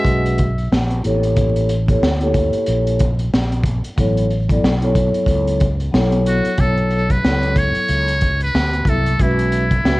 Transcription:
Already playing: vibraphone G#3 C#4 F#4 B4 F#5, trombone G#3, muted trumpet E5
0.05 fretless electric bass B1, kick, closed hi-hat
0.26 closed hi-hat
0.38 kick, closed hi-hat
0.58 closed hi-hat
0.72 fretless electric bass A#1, snare
0.90 closed hi-hat
1.02 fretless electric bass A1, vibraphone A#3 E4 G4 A4, closed hi-hat
1.07 vibraphone C#5
1.23 closed hi-hat
1.36 kick, closed hi-hat
1.56 closed hi-hat
1.69 closed hi-hat
1.86 vibraphone A#3 E4 G4 A4 C#5, kick, closed hi-hat
2.02 fretless electric bass D2, snare
2.19 vibraphone A#3 E4 G4 A4 C#5, closed hi-hat
2.34 kick, closed hi-hat
2.53 muted fretless electric bass stroke, closed hi-hat
2.66 fretless electric bass A#1, closed hi-hat
2.87 closed hi-hat
2.99 kick, closed hi-hat
3.19 closed hi-hat
3.33 fretless electric bass A#1, snare
3.52 closed hi-hat
3.63 kick, closed hi-hat
3.84 muted fretless electric bass stroke, closed hi-hat
3.96 fretless electric bass A1, vibraphone F#3 B3 E4 A4 C#5, kick, closed hi-hat
4.17 closed hi-hat
4.30 closed hi-hat
4.48 vibraphone F#3 B3 E4 A4 D5, kick, closed hi-hat
4.63 fretless electric bass B1, snare
4.81 vibraphone B3 E4 A4 C#5, closed hi-hat
4.87 vibraphone F#3
4.95 kick, closed hi-hat
5.14 closed hi-hat
5.26 fretless electric bass C#2, kick, closed hi-hat
5.47 closed hi-hat
5.60 kick, closed hi-hat
5.80 closed hi-hat
5.91 fretless electric bass B1, vibraphone F#3 B3 E4 A4, snare
5.95 vibraphone C#5
6.12 closed hi-hat
6.26 muted trumpet F#4, closed hi-hat
6.45 closed hi-hat
6.58 fretless electric bass B1, vibraphone B3 E4 A4 C#5, muted trumpet A4, kick, closed hi-hat
6.78 closed hi-hat
6.91 closed hi-hat
7.10 muted trumpet B4, kick, closed hi-hat
7.21 fretless electric bass C#2, vibraphone F#3 B3 E4 A4, snare
7.25 vibraphone C#5
7.43 closed hi-hat
7.56 muted trumpet C#5, kick, closed hi-hat
7.75 muted fretless electric bass stroke, closed hi-hat
7.89 fretless electric bass C#2, closed hi-hat
8.08 closed hi-hat
8.21 kick, closed hi-hat
8.40 muted trumpet B4, closed hi-hat
8.55 fretless electric bass D2, snare
8.73 closed hi-hat
8.85 fretless electric bass C2, vibraphone F#3 B3 E4 A4, kick, closed hi-hat
8.89 muted trumpet A4, vibraphone E5
9.06 closed hi-hat
9.18 fretless electric bass B1, vibraphone G#3 C#4 F#4 B4, muted trumpet E4, kick, closed hi-hat
9.22 vibraphone E5
9.39 closed hi-hat
9.52 closed hi-hat
9.71 kick, closed hi-hat
9.82 fretless electric bass C#2, vibraphone G#3 C#4 F#4 B4 E5, snare

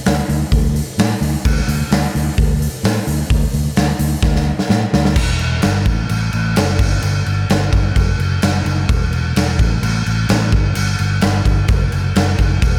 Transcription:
0.06 fingered electric bass D2, snare, open hi-hat
0.29 fingered electric bass D2, open hi-hat
0.52 fingered electric bass D2, kick, open hi-hat
0.76 open hi-hat
0.98 fingered electric bass A2, snare, open hi-hat
1.21 fingered electric bass D2, open hi-hat
1.45 fingered electric bass D2, kick, crash
1.58 snare
1.68 fingered electric bass D2, open hi-hat
1.91 fingered electric bass D2, snare, open hi-hat
2.15 fingered electric bass D2, open hi-hat
2.38 fingered electric bass D2, kick, open hi-hat
2.62 open hi-hat
2.83 fingered electric bass A2, snare, open hi-hat
3.07 fingered electric bass D2, open hi-hat
3.30 fingered electric bass D2, kick, open hi-hat
3.54 fingered electric bass D2, open hi-hat
3.76 fingered electric bass D2, snare, open hi-hat
3.99 fingered electric bass D2, open hi-hat
4.22 fingered electric bass D2, kick, snare
4.36 snare
4.59 snare
4.69 fingered electric bass A2, snare
4.93 fingered electric bass D2, snare
5.05 snare
5.16 fingered electric bass E1, kick, crash
5.39 crash
5.62 fingered electric bass G1, snare, crash
5.86 fingered electric bass A1, kick, crash
6.09 fingered electric bass A1, crash
6.33 fingered electric bass A1, crash
6.56 fingered electric bass F#1, snare, crash
6.79 fingered electric bass G1, kick, crash
7.02 fingered electric bass G1, crash
7.26 fingered electric bass G1, crash
7.49 fingered electric bass G1, snare, crash
7.73 fingered electric bass G1, kick, crash
7.96 fingered electric bass F#1, kick, crash
8.19 fingered electric bass F#1, crash
8.42 fingered electric bass F#1, snare, crash
8.65 fingered electric bass F#1, crash
8.89 fingered electric bass E1, kick, crash
9.13 crash
9.36 fingered electric bass E1, snare, crash
9.59 fingered electric bass A1, kick, crash
9.82 fingered electric bass A1, crash
10.06 fingered electric bass A1, crash
10.29 fingered electric bass A1, snare, crash
10.52 fingered electric bass G1, kick, crash
10.75 fingered electric bass G1, crash
10.99 fingered electric bass G1, crash
11.21 fingered electric bass G1, snare, crash
11.45 fingered electric bass G1, kick, crash
11.68 fingered electric bass F#1, kick, crash
11.92 fingered electric bass F#1, crash
12.16 fingered electric bass F#1, snare, crash
12.38 fingered electric bass F#1, kick, crash
12.62 fingered electric bass E1, kick, crash

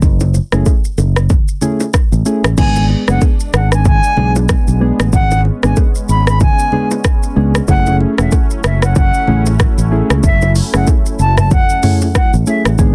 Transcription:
0.02 fingered electric bass F#1, kick, low conga, shaker
0.20 high bongo, low bongo, shaker
0.34 low bongo, shaker
0.52 fingered electric bass F#1, synth keys A3 C#4 E4 G#4, cross-stick, shaker
0.66 kick, high bongo, shaker
0.85 shaker
0.98 fingered electric bass F#1, high bongo, shaker
1.16 cross-stick, shaker
1.30 kick, low bongo, low conga, shaker
1.48 shaker
1.61 synth keys A3 C#4 E4 G#4, low conga, shaker
1.80 low bongo, shaker
1.94 kick, cross-stick, high bongo, shaker
2.12 fingered electric bass A1, shaker
2.25 synth keys A3 C#4 E4 G#4, shaker
2.44 fingered electric bass A1, cross-stick, shaker
2.57 fingered electric bass G#1, synth keys G#3 B3 D4 G#4, analog synth pad G#3 B3 D4, flute G#5, kick, crash, low conga, shaker
2.76 high bongo, low bongo, shaker
2.90 low bongo
3.08 fingered electric bass F#1, synth keys G#3 B3 D4 G#4, flute F#5, cross-stick, shaker
3.21 kick, high bongo, shaker
3.40 shaker
3.53 fingered electric bass G#1, flute F#5, cross-stick, shaker
3.72 flute G#5, cross-stick, shaker
3.85 flute G#5, kick, low bongo, low conga, shaker
4.03 shaker
4.17 fingered electric bass B1, synth keys G#3 B3 D4 G#4, low conga
4.36 low bongo, shaker
4.49 kick, cross-stick, high bongo, shaker
4.68 fingered electric bass B1, shaker
4.81 synth keys G#3 B3 D4 G#4
5.00 fingered electric bass A1, cross-stick, shaker
5.13 fingered electric bass G#1, analog synth pad C#4, flute F#5, kick, low conga, shaker
5.31 high bongo, low bongo, shaker
5.45 low bongo
5.63 fingered electric bass G#1, synth keys G#3 B3 D4 G#4, flute G#5, cross-stick, shaker
5.76 kick, high bongo, shaker
5.95 shaker
6.09 fingered electric bass G#1, flute B5, shaker
6.27 flute B5, cross-stick, shaker
6.40 flute G#5, kick, low bongo, low conga, shaker
6.59 shaker
6.72 synth keys G#3 B3 D4 G#4, low conga
6.91 low bongo, shaker
7.04 kick, cross-stick, high bongo, shaker
7.23 shaker
7.36 fingered electric bass C#2, synth keys G#3 B3 D4 G#4
7.55 cross-stick, shaker
7.68 fingered electric bass F#1, analog synth pad F#3 A3 E4, synth keys A3 C#4 E4 G#4, flute F#5, kick, low conga, shaker
7.86 high bongo, low bongo, shaker
8.00 low bongo
8.18 fingered electric bass E1, synth keys A3 C#4 E4 G#4, flute E5, cross-stick, shaker
8.32 kick, high bongo, shaker
8.51 shaker
8.64 fingered electric bass F#1, flute E5, cross-stick, shaker
8.82 flute F#5, cross-stick, shaker
8.96 flute F#5, kick, low bongo, low conga, shaker
9.14 shaker
9.27 fingered electric bass A1, synth keys A3 C#4 E4 G#4, low conga
9.46 low bongo, shaker
9.60 kick, cross-stick, high bongo, shaker
9.78 fingered electric bass A1, shaker
9.91 synth keys A3 C#4 E4 G#4
10.10 fingered electric bass C#2, cross-stick, shaker
10.23 fingered electric bass F#1, flute E5, kick, low conga, shaker
10.42 high bongo, low bongo, shaker
10.56 open hi-hat, low bongo, shaker
10.74 fingered electric bass F#1, synth keys A3 C#4 E4 G#4, flute F#5, cross-stick, shaker
10.87 kick, high bongo, shaker
11.06 shaker
11.19 fingered electric bass F#1, flute A5, shaker
11.38 flute A5, cross-stick, mid tom, shaker
11.51 flute F#5, kick, low bongo, low conga, shaker
11.69 shaker
11.83 synth keys A3 C#4 E4 G#4, mid tom, open hi-hat, low conga, shaker
12.01 low bongo, shaker
12.15 flute F#5, kick, cross-stick, high bongo, shaker
12.33 fingered electric bass A1, shaker
12.47 synth keys A3 C#4 E4 G#4, flute E5, shaker
12.65 fingered electric bass A1, cross-stick, shaker
12.79 fingered electric bass G#1, analog synth pad G#3 B3 D4, synth keys G#3 B3 D4 G#4, kick, low conga, shaker

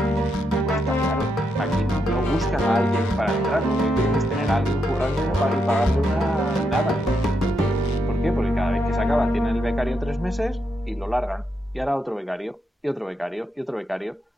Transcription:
Already playing: upright bass D2, trombone section G3 A#3, upright piano A#3 A#4 D5
0.00 low agogo, long guiro
0.16 upright piano A#3 A#4 D5, high conga, low agogo
0.34 upright bass D2, cowbell, high conga, short guiro
0.51 upright piano G3 G4 G5, trombone section G3 A#3, cowbell, high conga, low agogo, short guiro
0.69 trombone section D3 A3, cowbell, high conga, low agogo, long guiro
0.86 trombone section A3 C4, upright piano C4 C5 D5, high conga
1.03 upright piano C4 C5 D5, cowbell, high conga, low agogo, short guiro
1.20 upright bass A1, upright piano G3 G4 G5, cowbell, high conga, short guiro
1.37 cowbell, high conga, low conga, low agogo, long guiro
1.55 trombone section A#2 D3, upright piano C4 C5 D5, high conga, low conga
1.72 upright bass G1, cowbell, high conga, low agogo, short guiro
1.89 trombone section C3 D#3, upright piano F3 F4 F5, cowbell, high conga, short guiro
2.06 trombone section D3 F3, upright piano F3 F4 F5, cowbell, high conga, long guiro
2.24 saxophone section G3, high conga
2.41 trombone section D3 G3, upright piano A#3 A#4 D5, cowbell, high conga, low agogo, short guiro
2.58 upright bass G2, saxophone section F3, trombone section G3 A#3, upright piano A#3 A#4 D5, cowbell, high conga, short guiro
2.76 cowbell, high conga, low agogo, long guiro
2.93 saxophone section D3, upright piano A#3 A#4 D5, high conga, low agogo
3.10 upright bass D2, cowbell, high conga, low timbale, short guiro
3.27 saxophone section C3, upright piano G3 G4 G5, trombone section G3 A#3, cowbell, high conga, low agogo, short guiro
3.44 trombone section D3 A3, cowbell, high conga, low agogo, long guiro
3.62 trombone section A3 C4, upright piano C4 C5 D5, high conga
3.79 upright piano C4 C5 D5, cowbell, high conga, low agogo, short guiro
3.96 upright bass A1, saxophone section D3, upright piano G3 G4 G5, cowbell, high conga, short guiro
4.14 cowbell, high conga, low conga, low agogo, long guiro
4.30 upright bass A1, trombone section A#2 D3, saxophone section C3, upright piano C4 C5 D5
4.48 upright bass G1, cowbell, high conga, low timbale, low agogo, short guiro
4.65 upright piano F3 F4 F5, cowbell, high conga, short guiro
4.83 trombone section D3 F3, upright piano F3 F4 F5, cowbell, high conga, long guiro
5.00 saxophone section G3, high conga
5.17 trombone section D3 G3, upright piano A#3 A#4 D5, cowbell, high conga, low agogo, short guiro
5.34 upright bass G2, saxophone section F3, trombone section G3 A#3, upright piano A#3 A#4 D5, cowbell, high conga, short guiro
5.51 cowbell, high conga, low agogo, long guiro
5.69 saxophone section D3, upright piano A#3 A#4 D5, high conga, low agogo
5.86 upright bass D2, trombone section F3 A3, cowbell, high conga, short guiro
6.03 saxophone section C3, trombone section D3 G3, upright piano G3 G4 G5, cowbell, high conga, low agogo, short guiro
6.21 cowbell, high conga, low agogo, long guiro
6.38 upright piano C4 C5 D5, high conga
6.55 upright piano C4 C5 D5, cowbell, high conga, high timbale, low agogo, short guiro
6.72 upright bass A1, saxophone section D3, upright piano G3 G4 G5, cowbell, high conga, low timbale, short guiro
6.89 cowbell, high bongo, high conga, low conga, high timbale, low agogo, long guiro
7.07 upright bass A1, saxophone section C3, upright piano C4 C5 D5, high bongo, high conga, low timbale
7.24 upright bass G1, cowbell, low bongo, high conga, low timbale, low agogo, short guiro
7.41 upright piano F3 F4 F5, cowbell, low bongo, high conga, low timbale, short guiro
7.58 upright bass G1, upright piano G3 D4 F4 G4 A4 A#4, saxophone section G3, trombone section A#3, low bongo, low conga, low timbale, long guiro

